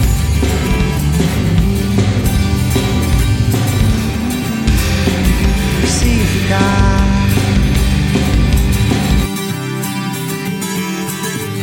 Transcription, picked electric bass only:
X:1
M:4/4
L:1/8
Q:1/4=155
K:Ador
V:1 name="Picked electric bass" clef=bass
D,, D,, D,, C,, D,,2 D,, G,,, | A,,, A,, A,,,2 E,, E,,, A,,, E,, | A,,, A,,, A,,, G,,, z4 | =F,,, =F,, F,,, F,,, D,, C,, F,,, G,,, |
G,,, G,,, G,,,2 G,,, G,,, G,,, ^C,, | D,, D, D,, D,, C, A,, D,, C,, |]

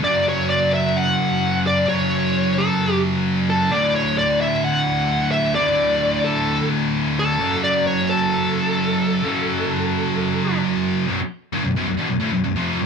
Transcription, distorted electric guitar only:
X:1
M:4/4
L:1/16
Q:1/4=130
K:F#phr
V:1 name="Distorted electric guitar" clef=bass
[F,,C,F,]16 | [F,,C,F,]16 | [D,,A,,D,]16 | [D,,A,,D,]16 |
[F,,C,F,]16 | [F,,C,F,]16 | [B,,,F,,] z3 [F,,C,] [B,,,F,,] [B,,,F,,] [B,,,F,,] [E,,B,,] [B,,,F,,] [D,,A,,] [B,,,F,,] [B,,,F,,] [^E,,=C,^E,]2 [B,,,F,,] |]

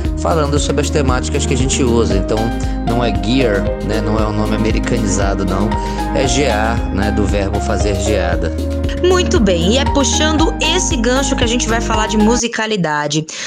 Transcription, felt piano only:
X:1
M:4/4
L:1/8
Q:1/4=116
K:Ab
V:1 name="Felt piano"
z8 | e g2 f2 e c B- | B z4 z b a | f a2 g2 f e d- |
d z4 z b a | g b2 a2 z b a |]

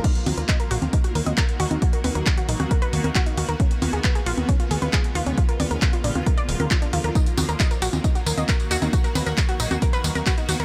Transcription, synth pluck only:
X:1
M:4/4
L:1/16
Q:1/4=135
K:Ebm
V:1 name="Synth pluck"
E z G B e B G z E G B e B z G E | ^F ^A =B A z F ^D F A B z A F D F A | D z F A c A F z D F A c A z F D | F B =d B z F =D F B d z B F D F B |
E z G B e B G z E G B e B z G E | ^F ^A =B A z F ^D F A B z A F D F A |]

